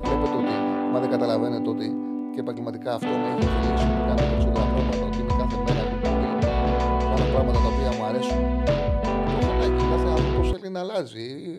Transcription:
0.03 sub bass A1, clean electric guitar B3 D4, music box B5, closed hi-hat, tabla na
0.08 clean electric guitar A4
0.25 closed hi-hat, tabla na
0.38 clean electric guitar B3
0.43 clean electric guitar D4
0.47 clean electric guitar G4
3.02 clean electric guitar B3 D4
3.07 clean electric guitar A4
3.38 clean electric guitar A3 B3
3.42 sub bass B1, string section B3, music box B4, kick, closed hi-hat, impact
3.47 clean electric guitar F#4
3.63 closed hi-hat
3.80 music box E5, snare, closed hi-hat
4.17 music box D5, snare, closed hi-hat
4.38 kick
4.55 music box B5, snare, closed hi-hat
4.77 snare
4.93 sub bass F#1, music box B4, closed hi-hat
5.13 closed hi-hat
5.30 music box B5, kick, closed hi-hat
5.50 closed hi-hat
5.67 music box B4, snare, closed hi-hat
6.03 sub bass B1, clean electric guitar A3 B3 C#4, music box E5, closed hi-hat
6.07 clean electric guitar G4
6.38 clean electric guitar A3 B3, kick, closed hi-hat
6.42 sub bass B1, music box D5
6.47 clean electric guitar F#4
6.65 snare
6.80 music box B5, closed hi-hat
7.00 closed hi-hat
7.17 music box B4, snare, closed hi-hat
7.38 kick
7.54 music box B5, kick, open hi-hat
7.92 music box B4, closed hi-hat
8.29 sub bass B1, music box E5, closed hi-hat
8.67 sub bass F#1, music box D5, snare, closed hi-hat
8.88 kick
9.03 sub bass F#1, clean electric guitar A3 B3, music box B5, closed hi-hat
9.07 clean electric guitar G4
9.27 snare
9.39 sub bass B1, clean electric guitar B3, music box B4, kick, closed hi-hat
9.43 clean electric guitar E4
9.47 clean electric guitar F#4
9.62 closed hi-hat
9.80 music box B5, snare, closed hi-hat
10.17 music box B4, snare, closed hi-hat
10.38 kick

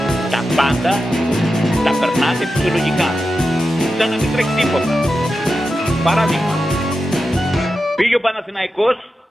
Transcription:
Already playing: transistor combo organ E4 G#4
0.08 picked electric bass B1, distorted electric guitar B2 F#3 B3, kick, open hi-hat, shaker
0.30 open hi-hat, shaker
0.48 picked electric bass E2, distorted electric guitar E3 B3 E4, snare, open hi-hat, shaker
0.61 shaker
0.70 picked electric bass B1, distorted electric guitar B2 F#3 B3, kick, open hi-hat, shaker
0.82 shaker
0.91 snare, shaker
1.11 picked electric bass E2, distorted electric guitar E3 B3 E4, snare, shaker
1.23 shaker
1.32 picked electric bass A1, distorted electric guitar A2 E3 A3, snare, shaker
1.43 snare, shaker
1.53 snare, shaker
1.64 snare, shaker
1.72 picked electric bass D2, distorted electric guitar D3 A3 D4, transistor combo organ A#4, kick, open hi-hat, shaker
1.77 transistor combo organ B4
1.93 muted distorted electric guitar stroke, muted picked electric bass stroke, open hi-hat, shaker
2.04 shaker
2.14 picked electric bass B2, distorted electric guitar B3 F#4 B4, snare, open hi-hat, shaker
2.18 transistor combo organ A4
2.34 muted distorted electric guitar stroke, muted picked electric bass stroke, open hi-hat, shaker
2.40 transistor combo organ G4
2.54 picked electric bass D2, distorted electric guitar D3 A3 D4, kick, open hi-hat, shaker
2.60 transistor combo organ A4
2.77 transistor combo organ F#4, open hi-hat, shaker
2.87 shaker
2.96 picked electric bass F#2, distorted electric guitar F#3 C#4 F#4, snare, open hi-hat, shaker
3.17 open hi-hat, shaker
3.38 picked electric bass E2, distorted electric guitar E3 B3 E4, kick, open hi-hat, shaker
3.59 open hi-hat, shaker
3.69 shaker
3.78 picked electric bass A2, distorted electric guitar A3 E4 A4, snare, open hi-hat, shaker
4.00 open hi-hat, shaker
4.09 shaker
4.19 picked electric bass D2, distorted electric guitar D3 A3 D4, kick, open hi-hat, shaker
4.40 transistor combo organ D#5, open hi-hat, shaker
4.47 transistor combo organ E5
4.60 picked electric bass F#2, distorted electric guitar F#3 C#4 F#4, snare, open hi-hat, shaker
4.81 picked electric bass D2, distorted electric guitar D3 A3, open hi-hat, shaker
4.87 transistor combo organ D5
5.03 picked electric bass E1, distorted electric guitar E2 B2 E3, kick, open hi-hat, shaker
5.08 transistor combo organ B4
5.24 muted distorted electric guitar stroke, muted picked electric bass stroke, open hi-hat, shaker
5.29 transistor combo organ G#4
5.34 shaker
5.45 picked electric bass D2, distorted electric guitar D3 A3 D4, snare, open hi-hat, shaker
5.50 transistor combo organ F#4
5.65 muted picked electric bass stroke, muted distorted electric guitar stroke, open hi-hat, shaker
5.71 transistor combo organ E4
5.76 shaker
5.86 picked electric bass E1, distorted electric guitar E2 B2 E3, transistor combo organ C#4, kick, open hi-hat, shaker
6.08 open hi-hat, shaker
6.13 transistor combo organ B3
6.19 shaker
6.28 picked electric bass G#1, distorted electric guitar G#2 D#3 G#3, snare, open hi-hat, shaker
6.34 transistor combo organ G#3
6.49 open hi-hat, shaker
6.54 transistor combo organ C#4
6.70 picked electric bass F#1, distorted electric guitar F#2 C#3 F#3, kick, open hi-hat, shaker
6.81 shaker
6.91 open hi-hat, shaker
7.02 shaker
7.12 picked electric bass B1, distorted electric guitar B2 F#3 B3, snare, open hi-hat, shaker
7.33 picked electric bass F#1, distorted electric guitar F#2 C#3 F#3, transistor combo organ F#5, kick, open hi-hat, shaker
7.44 shaker
7.53 transistor combo organ E5, kick, crash
7.76 transistor combo organ D5
7.98 transistor combo organ B4

